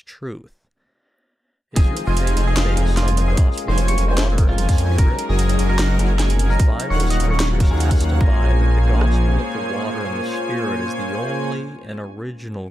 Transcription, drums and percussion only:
1.76 kick loud
1.76 closed hi-hat medium
1.97 closed hi-hat medium
2.17 closed hi-hat medium
2.27 closed hi-hat medium
2.37 closed hi-hat medium
2.57 snare loud
2.57 closed hi-hat medium
2.77 closed hi-hat medium
2.97 snare medium
2.97 closed hi-hat medium
3.08 closed hi-hat medium
3.17 closed hi-hat medium
3.37 kick loud
3.37 closed hi-hat medium
3.58 closed hi-hat medium
3.78 closed hi-hat medium
3.88 closed hi-hat medium
3.98 closed hi-hat medium
4.18 snare loud
4.18 closed hi-hat medium
4.38 kick loud
4.38 closed hi-hat medium
4.58 closed hi-hat medium
4.69 kick medium
4.69 closed hi-hat medium
4.78 closed hi-hat medium
4.98 kick loud
4.98 closed hi-hat medium
5.19 closed hi-hat medium
5.39 closed hi-hat medium
5.49 closed hi-hat medium
5.59 closed hi-hat medium
5.79 snare loud
5.79 closed hi-hat medium
5.99 closed hi-hat medium
6.19 snare medium
6.19 closed hi-hat medium
6.30 closed hi-hat medium
6.39 closed hi-hat medium
6.59 kick loud
6.59 closed hi-hat medium
6.80 closed hi-hat medium
7.00 closed hi-hat medium
7.10 closed hi-hat medium
7.20 closed hi-hat medium
7.40 snare loud
7.40 closed hi-hat medium
7.60 kick loud
7.60 closed hi-hat medium
7.80 closed hi-hat medium
7.91 kick medium
7.91 closed hi-hat medium
8.00 closed hi-hat medium
8.21 kick loud
9.01 cross-stick medium

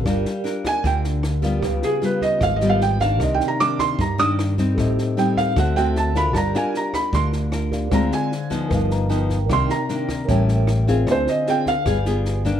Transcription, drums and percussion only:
0.06 kick medium
0.06 cross-stick medium
0.06 snare soft
0.25 snare soft
0.45 snare soft
0.65 kick soft
0.65 cross-stick medium
0.65 snare soft
0.84 kick medium
0.84 snare soft
1.04 snare soft
1.23 cross-stick medium
1.23 snare soft
1.43 kick soft
1.43 snare soft
1.62 kick medium
1.62 cross-stick medium
1.62 snare soft
1.82 snare soft
2.02 snare soft
2.22 kick soft
2.22 snare soft
2.41 kick medium
2.41 cross-stick medium
2.41 snare soft
2.60 snare soft
2.81 snare soft
3.00 kick soft
3.00 snare soft
3.20 kick medium
3.20 cross-stick medium
3.20 snare soft
3.40 snare soft
3.60 snare soft
3.79 kick soft
3.79 cross-stick medium
3.79 snare soft
3.99 kick medium
3.99 snare soft
4.19 snare soft
4.39 cross-stick medium
4.39 snare soft
4.58 kick soft
4.58 snare soft
4.78 kick medium
4.78 cross-stick medium
4.78 snare soft
4.98 snare soft
5.18 snare soft
5.37 kick soft
5.37 snare soft
5.56 kick medium
5.56 cross-stick medium
5.56 snare soft
5.76 snare soft
5.96 snare soft
6.15 kick soft
6.15 snare soft
6.35 kick medium
6.35 cross-stick medium
6.35 snare soft
6.55 snare soft
6.74 snare soft
6.93 kick soft
6.93 cross-stick medium
6.93 snare soft
7.13 kick medium
7.13 snare soft
7.32 snare soft
7.52 cross-stick medium
7.52 snare soft
7.72 kick soft
7.72 snare soft
7.91 kick medium
7.91 cross-stick medium
7.91 snare soft
8.12 snare soft
8.32 snare soft
8.51 kick soft
8.51 snare soft
8.71 kick medium
8.71 cross-stick medium
8.71 snare soft
8.90 snare soft
9.10 snare soft
9.30 kick soft
9.30 snare soft
9.49 kick medium
9.49 cross-stick medium
9.49 snare soft
9.69 snare soft
9.89 snare soft
10.09 kick soft
10.09 cross-stick medium
10.09 snare soft
10.28 kick medium
10.28 snare soft
10.48 snare soft
10.67 cross-stick medium
10.67 snare soft
10.87 kick soft
10.87 snare soft
11.07 kick medium
11.07 cross-stick medium
11.07 snare soft
11.27 snare soft
11.47 snare soft
11.66 kick soft
11.66 snare soft
11.86 kick medium
11.86 cross-stick medium
11.86 snare soft
12.05 snare soft
12.25 snare soft
12.45 kick soft
12.45 snare soft

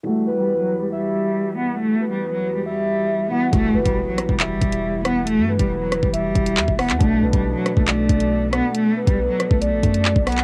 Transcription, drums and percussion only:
3.53 kick loud
3.53 closed hi-hat medium
3.86 kick medium
3.86 closed hi-hat medium
4.18 cross-stick medium
4.18 closed hi-hat medium
4.29 kick medium
4.40 clap loud
4.40 closed hi-hat medium
4.62 kick loud
4.62 closed hi-hat medium
4.72 closed hi-hat medium
5.05 cross-stick loud
5.05 closed hi-hat medium
5.27 closed hi-hat medium
5.59 kick loud
5.59 closed hi-hat medium
5.92 cross-stick medium
5.92 closed hi-hat medium
6.03 kick medium
6.14 closed hi-hat medium
6.35 kick loud
6.35 closed hi-hat medium
6.46 closed hi-hat medium
6.57 clap loud
6.68 kick medium
6.79 cross-stick loud
6.79 closed hi-hat soft
6.79 open hi-hat medium
6.90 clap medium
6.90 closed hi-hat medium
7.01 kick loud
7.01 closed hi-hat medium
7.33 kick loud
7.33 closed hi-hat medium
7.66 cross-stick medium
7.66 closed hi-hat medium
7.77 kick medium
7.88 clap loud
7.88 closed hi-hat medium
8.09 kick loud
8.09 closed hi-hat medium
8.20 closed hi-hat medium
8.53 cross-stick loud
8.53 closed hi-hat medium
8.75 closed hi-hat medium
9.07 kick loud
9.07 closed hi-hat medium
9.40 cross-stick medium
9.40 closed hi-hat medium
9.51 kick medium
9.62 closed hi-hat medium
9.83 kick loud
9.83 closed hi-hat medium
9.94 closed hi-hat medium
10.05 clap loud
10.16 kick medium
10.27 cross-stick loud
10.27 closed hi-hat medium
10.27 open hi-hat medium
10.32 closed hi-hat medium
10.38 clap medium
10.38 closed hi-hat soft

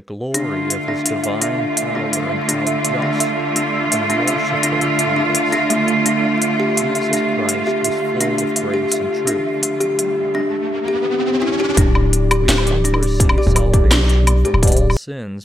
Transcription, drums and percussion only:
0.34 closed hi-hat medium
0.70 closed hi-hat medium
1.06 closed hi-hat medium
1.24 closed hi-hat soft
1.42 closed hi-hat medium
1.77 closed hi-hat medium
2.13 closed hi-hat medium
2.49 closed hi-hat medium
2.67 closed hi-hat soft
2.85 closed hi-hat medium
3.20 closed hi-hat medium
3.56 closed hi-hat medium
3.92 closed hi-hat medium
4.10 closed hi-hat soft
4.28 closed hi-hat medium
4.63 closed hi-hat medium
4.81 closed hi-hat soft
4.99 closed hi-hat medium
5.35 closed hi-hat medium
5.52 closed hi-hat soft
5.70 closed hi-hat medium
5.88 closed hi-hat soft
6.06 closed hi-hat medium
6.42 closed hi-hat medium
6.77 closed hi-hat medium
6.95 closed hi-hat soft
7.13 closed hi-hat medium
7.49 closed hi-hat medium
7.84 closed hi-hat medium
8.21 closed hi-hat medium
8.38 closed hi-hat soft
8.56 closed hi-hat medium
8.92 closed hi-hat medium
9.27 closed hi-hat medium
9.63 closed hi-hat medium
9.81 closed hi-hat soft
9.99 closed hi-hat medium
11.77 kick loud
11.77 closed hi-hat medium
11.95 low woodblock medium
12.13 closed hi-hat medium
12.31 closed hi-hat soft
12.31 low woodblock medium
12.49 snare loud
12.49 closed hi-hat medium
12.58 low woodblock medium
12.67 closed hi-hat soft
12.85 closed hi-hat medium
12.94 low woodblock medium
13.03 closed hi-hat soft
13.20 kick loud
13.20 closed hi-hat medium
13.29 low woodblock medium
13.47 kick medium
13.56 closed hi-hat medium
13.56 low woodblock medium
13.74 kick loud
13.74 closed hi-hat soft
13.91 snare loud
13.91 closed hi-hat medium
13.91 low woodblock medium
14.09 closed hi-hat soft
14.27 closed hi-hat medium
14.27 low woodblock medium
14.45 closed hi-hat soft
14.54 low woodblock medium
14.63 kick loud
14.63 closed hi-hat medium
14.67 closed hi-hat medium
14.72 closed hi-hat medium
14.77 closed hi-hat soft
14.90 low woodblock soft

